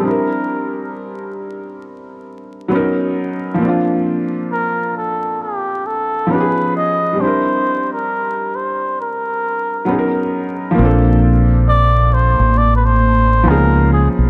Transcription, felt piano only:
X:1
M:4/4
L:1/8
Q:"Swing 16ths" 1/4=67
K:Bblyd
V:1 name="Felt piano"
[G,CDEB]6 [^F,=B,_D^D^A]2 | [F,B,CDF]6 [F,_C_D_EG_A]2 | [G,CDEB]6 [^F,=B,_D^D_A^A]2 | [F,B,CDA]6 [F,_C_D_E_A]2 |]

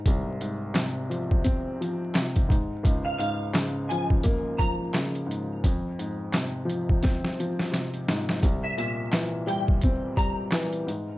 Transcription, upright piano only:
X:1
M:4/4
L:1/8
Q:"Swing 16ths" 1/4=86
K:Fm
V:1 name="Upright piano" clef=bass
[C,,A,,] A,, C, F, C F, C, A,, | D,, A,, D, F, B, F, D, A,, | F,, A,, C, F, C F, C, A,, | C,, B,, =E, G, C G, E, A,, |]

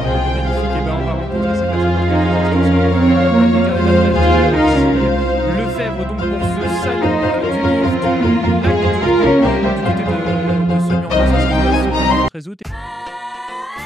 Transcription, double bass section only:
X:1
M:3/4
L:1/8
Q:1/4=147
K:Fm
V:1 name="Double bass section" clef=bass
C,,4- C,, z | F,,6- | F,,6 | F,,2 E,,2 D,,2 |
C,,4 C,, z | F,, F,, F,, F,, F,, F,, | F,, F,, F,, F,, F,, F,, | F,, F,, D,, D,, C,, C,, |
F,, F,, F,, F,, F,, F,, | [K:Cm] C,,2 C,,2 C,,2 |]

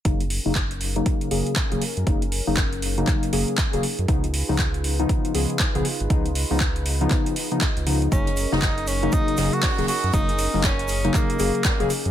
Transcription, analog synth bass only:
X:1
M:4/4
L:1/16
Q:"Swing 16ths" 1/4=119
K:F#
V:1 name="Analog synth bass" clef=bass
F,,,3 F,,,4- F,,, z2 F,,, z2 D,,, z F,, | F,,,3 F,,,4- F,,, z2 F,,, z2 D,,, z F,, | C,,3 C,,4- C,, z2 C,, z2 B,,, z G,,, | C,,3 C,,4- C,, z4 z C,,3 |
F,,,3 F,,,4- F,,, z2 F,,, z2 D,,, z F,, | F,,,3 F,,,4- F,,, z2 F,,, z2 D,,, z F,, |]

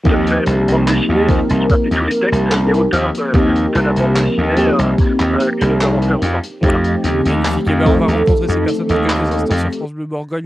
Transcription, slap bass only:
X:1
M:4/4
L:1/16
Q:1/4=73
K:Eblyd
V:1 name="Slap bass" clef=bass
E,,2 C,, C,,2 E,,2 C,, z E,, z C,,3 E,, z | E,,2 C,, C,,2 E,,2 C,, z E,, z C,,3 F,, z | F,,2 E,, E,,2 F,,2 E,, z F,, z E,,3 F,, z |]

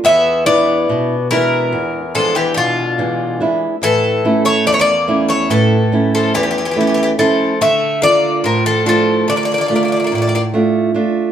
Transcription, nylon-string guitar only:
X:1
M:9/8
L:1/8
Q:3/8=48
K:Dm
V:1 name="Nylon-string guitar"
E,, [^G,DE] =B,, [G,DE] E,, [E,G,D] B,, [E,G,D] [G,DE] | A,, [A,^CE] E,, [A,CE] A,, [A,CE] E,, [A,CE] [A,CE] | D, [DFA] A,, [A,DF] D, [A,DF] A,, [A,DF] [A,DF] |]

